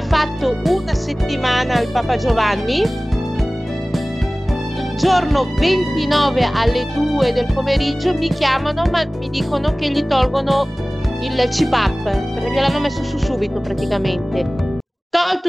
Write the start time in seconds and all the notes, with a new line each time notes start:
Already playing: E3 A3 D4 E4 C#5 D5 E5
0.10 A1 A2 F#3 A3 D4 E4 F#4 D5 A5, kick, closed hi-hat
0.39 A3 E4 F#4 D5 F#5, closed hi-hat
0.65 A3 E4 F#4 D5, snare, closed hi-hat, tambourine
0.79 closed hi-hat
0.93 A1 A3 E4 F#4 D5, kick, closed hi-hat
1.06 closed hi-hat
1.20 A3 E4 F#4 D5 F#5, kick, closed hi-hat
1.48 A3 E4 F#4 D5 E5, closed hi-hat
1.75 A3 E4 F#4 C#5 D5, snare, closed hi-hat, tambourine
2.02 G1 A3 E4 F#4 E5, closed hi-hat
2.30 A1 A2 G3 B3 E4 G4 E5 A5, kick, closed hi-hat
2.57 B3 E4 G4 D5 G5, closed hi-hat
2.85 B3 E4 G4 E5, snare, closed hi-hat, tambourine
2.98 snare, closed hi-hat
3.11 A1 B3 E4 G4 A4 A5, kick, closed hi-hat
3.25 closed hi-hat
3.39 B3 E4 G4 E5 F#5, kick, closed hi-hat
3.67 B3 E4 G4 D5 E5, closed hi-hat
3.94 B3 E4 G4 D5 E5, snare, closed hi-hat, tambourine
4.21 G1 B3 E4 G4 G5, kick, closed hi-hat
4.48 A1 A2 D3 B3 D4 G4 D5 A5, kick, closed hi-hat
4.76 B3 D4 G4 D5 G5, closed hi-hat
4.91 A5
5.03 B3 D4 G4 D5, snare, closed hi-hat, tambourine
5.31 A1 B3 D4 G4 D5 B5, kick, closed hi-hat
5.39 A5
5.44 B5, closed hi-hat
5.58 B3 D4 G4 D5, kick, closed hi-hat
5.85 B3 D4 G4 C#5, closed hi-hat
6.13 B3 D4 G4 D5, snare, tambourine
6.39 G1 B3 D4 G4 D5, snare
6.54 snare
6.66 A1 A2 E3 A3 D4 E4 D5 A5, kick, closed hi-hat
6.81 closed hi-hat
6.94 A3 D4 E4 C#5 G5, closed hi-hat
7.08 closed hi-hat
7.21 A3 D4 E4 D5, snare, tambourine
7.49 A1 A3 D4 E4 D5 A5, kick, closed hi-hat
7.63 closed hi-hat
7.76 A3 D4 E4 D5 F#5, kick, closed hi-hat
8.03 A3 D4 E4 D5 E5, closed hi-hat
8.17 closed hi-hat
8.31 A3 D4 E4 D5, snare, tambourine
8.58 G1 A3 D4 E4 D5, closed hi-hat
8.72 closed hi-hat
8.85 A1 A2 E3 F#3 A3 E4 F#4 D5, kick, closed hi-hat
9.13 A3 E4 F#4 B4, closed hi-hat
9.26 closed hi-hat
9.40 A3 E4 F#4 A4, snare, tambourine
9.54 closed hi-hat
9.67 A1 A3 E4 F#4 D5, kick, closed hi-hat
9.81 closed hi-hat
9.95 A3 E4 F#4 D5, closed hi-hat
10.22 A3 E4 F#4 B4, kick, closed hi-hat
10.36 closed hi-hat
10.50 A3 E4 F#4 D5, snare, tambourine
10.64 closed hi-hat
10.77 G1 A3 E4 F#4 B4, closed hi-hat
10.91 closed hi-hat
11.03 A1 A2 G3 B3 E4 G4 E5 A5, kick, closed hi-hat
11.31 B3 E4 G4 A4 G5, closed hi-hat
11.45 closed hi-hat
11.59 B3 E4 G4 F#5, snare, tambourine
11.73 snare
11.85 A1 B3 E4 G4 G5 A5, kick, closed hi-hat
12.00 closed hi-hat
12.12 B3 E4 G4 F#5 G5, kick, closed hi-hat
12.40 B3 E4 G4 C#5 B5, closed hi-hat
12.55 closed hi-hat
12.67 B3 E4 G4 E5 B5, snare, tambourine
12.82 closed hi-hat
12.95 G1 B3 E4 G4 C#5, closed hi-hat
13.09 closed hi-hat
13.23 A1 A2 D3 G3 B3 D4 G4 D5, kick, snare
13.37 snare
13.50 B3 D4 G4 E5
13.64 snare
13.77 B3 D4 G4 D5, high tom, tambourine
14.04 A1 B3 D4 G4 D5, high tom
14.18 mid tom
14.32 B3 D4 G4 E5
14.46 mid tom
14.58 B3 D4 G4 D5, mid tom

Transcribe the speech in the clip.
Mm. fatto una settimana al Papa Giovanni, il giorno 29 alle 2 del pomeriggio mi chiamano, ma mi dicono che gli tolgono il CPAP, perché gliel'hanno messo su subito praticamente. Tolto